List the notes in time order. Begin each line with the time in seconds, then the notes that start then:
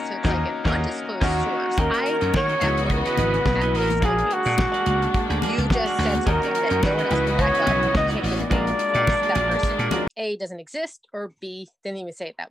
Already playing: A#3 C#4 D#4 F#4 A#4
0.23 D#2 A#3 C#4 D#4 F#4 A#4 D#5, kick, snare
0.64 D#2 A#3 C#4 D#4 F#4 A#4 D#5, kick, snare
1.20 D#2 A#3 C#4 D#4 F#4 A#4 D#5, kick, snare, crash
1.77 D#2 D#3 A#3 C#4 D#4 F#4 A#4 D#5, kick, closed hi-hat, muted conga
1.93 muted clean electric guitar stroke, closed hi-hat
2.06 muted clean electric guitar stroke, closed hi-hat
2.21 F#2 C#4 F#4 A#4 D#5, closed hi-hat
2.34 D#3 C#5, muted clean electric guitar stroke, kick, snare, high conga
2.49 C#4 F#4 A#4 D#5, closed hi-hat
2.61 C#2 C#3 E3 B3 D#4 E4 F#4 G#4 B4 D#5, closed hi-hat, muted conga, low conga
2.77 muted clean electric guitar stroke, closed hi-hat
2.90 B4, muted clean electric guitar stroke, kick, closed hi-hat, muted conga
3.05 E4 F#4 B4 D#5, snare, closed hi-hat
3.17 G#1 E4 F#4 B4 D#5, closed hi-hat, muted conga, low conga
3.34 muted clean electric guitar stroke, closed hi-hat
3.46 B1, muted clean electric guitar stroke, kick, snare, high conga
3.61 E4 F#4 B4 D#5, closed hi-hat
3.74 A1 E4 F#4 A#4 B4 D#5, open hi-hat
3.90 muted clean electric guitar stroke, closed hi-hat, high conga
4.00 A#1 G#3 A#3 D4 F#4 G#4 D5 F5, kick, closed hi-hat, muted conga
4.05 G#4
4.18 muted clean electric guitar stroke, closed hi-hat
4.30 F#4, muted clean electric guitar stroke, closed hi-hat
4.45 A#2 A#3 F#4 G#4 D5, closed hi-hat
4.58 muted clean electric guitar stroke, kick, snare, high conga
4.73 A#3 F#4 G#4 D5, closed hi-hat
4.85 C#2 A#3 F#4 G#4 D5, closed hi-hat, muted conga
5.01 muted clean electric guitar stroke, closed hi-hat
5.13 muted clean electric guitar stroke, kick, closed hi-hat, muted conga
5.29 D2 A#3 F#4 G#4 D5, closed hi-hat
5.42 A#3 F#4 G#4 D5, closed hi-hat, muted conga, low conga
5.58 C#2, muted clean electric guitar stroke, closed hi-hat
5.70 F#4, muted clean electric guitar stroke, kick, snare, high conga
5.86 A#3 F#4 G#4 D5, closed hi-hat
5.99 D2 A#3 F#4 G#4 D5, open hi-hat
6.14 muted clean electric guitar stroke, closed hi-hat, high conga
6.26 D#2 D#3 A#3 C#4 D#4 F#4 A#4 D#5, kick, closed hi-hat, muted conga
6.42 muted clean electric guitar stroke, closed hi-hat
6.54 muted clean electric guitar stroke, closed hi-hat
6.69 F#2 C#4 F#4 A#4 D#5, closed hi-hat
6.82 D#3 B4, muted clean electric guitar stroke, kick, snare, high conga
6.98 C#4 F#4 A#4 D#5, closed hi-hat
7.10 C#2 C#3 E3 G#3 B3 D#4 E4 F#4 B4 D#5, closed hi-hat, muted conga, low conga
7.26 muted clean electric guitar stroke, closed hi-hat
7.38 C#5, muted clean electric guitar stroke, kick, closed hi-hat
7.53 E4 F#4 B4 D#5, closed hi-hat
7.65 B1 E4 F#4 B4 D#5, closed hi-hat, muted conga, low conga
7.82 muted clean electric guitar stroke, closed hi-hat
7.94 C#2 D#5, muted clean electric guitar stroke, kick, snare, high conga
8.09 E4 F#4 B4 D#5, closed hi-hat
8.22 A1 E4 F#4 B4 D5 D#5, open hi-hat
8.38 muted clean electric guitar stroke, closed hi-hat, high conga
8.50 A#1 G#3 A#3 D4 F4 F#4 G#4 A#4 D5, kick, closed hi-hat, muted conga
8.66 muted clean electric guitar stroke, closed hi-hat
8.79 muted clean electric guitar stroke, closed hi-hat
8.94 A#2 A#3 F#4 G#4 D5, closed hi-hat
9.07 kick, snare, high conga
9.22 A#3 F#4 G#4 D5, closed hi-hat
9.35 A#1 A#3 F#4 G#4 D5, closed hi-hat, muted conga, low conga
9.50 muted clean electric guitar stroke, closed hi-hat
9.63 muted clean electric guitar stroke, kick, closed hi-hat, muted conga
9.78 A#2 A#3 F#4 G#4 D5, closed hi-hat
9.90 G#3 A#3 C#4 F4 F#4 G#4 A#4 D5, closed hi-hat, muted conga, low conga
9.98 D4